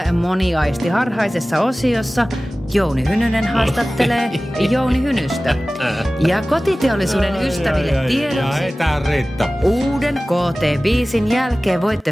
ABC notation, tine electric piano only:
X:1
M:4/4
L:1/16
Q:"Swing 16ths" 1/4=80
K:Bbdor
V:1 name="Tine electric piano"
z3 [D,A,B,CF]3 [D,A,B,CEF]3 z [D,A,B,CA]4- [D,A,B,CA] z | [E,G,B,CG]3 [E,G,B,CE]3 [E,G,B,CG]6 [=E,^G,=B,=D=E^F]3 z | [F,B,DEG]3 [F,B,CDG]6- [F,B,CDG] z2 [=D,=A,=B,^C^F]3 z | [D,A,B,CF]3 [D,A,B,CA]3 [D,A,B,CF]6- [D,A,B,CF] z3 |]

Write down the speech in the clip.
moniaisti harhaisessa osiossa Jouni Hynynen haastattelee Jouni Hynystä. Ja kotiteollisuuden Ai, ystäville ai, Ja tiedoksi riittää. uuden KT-biisin jälkeen voitte